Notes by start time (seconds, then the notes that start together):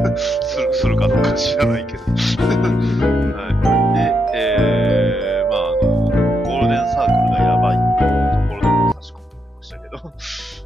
Already playing: C4 D4 F4 A4 D5
0.54 C5
0.83 A1
1.10 C4 D4
1.14 A#1 F4 A4 D5
1.46 muted fingered electric bass stroke
1.62 A#2
1.93 muted fingered electric bass stroke
2.07 A#1
2.37 A#1 D#4 F4 F#4 A#4
2.99 C#2 D#4 E4 G#4 B4
3.50 G#1
3.62 A#1 C4 D#4 G4 A4 G5
3.72 A#4
3.96 F5
4.28 D#5
4.53 C4 D4
4.58 A#1 F4 A4 D5
4.90 C5
5.21 D5
5.52 C5
5.82 A1 D5
6.10 A#1 C4 D4
6.14 F3 A4
6.44 F5, muted fingered electric bass stroke
6.61 A#2
6.77 F5
6.93 muted fingered electric bass stroke
7.02 F5
7.08 A#1 F#5
7.35 A#1 D#4 F#4
7.39 A#4
7.98 C#2 D#4 E4 G#4 B4
8.32 G#1
8.61 A#1 D4 D#4 G4 A#4 A#5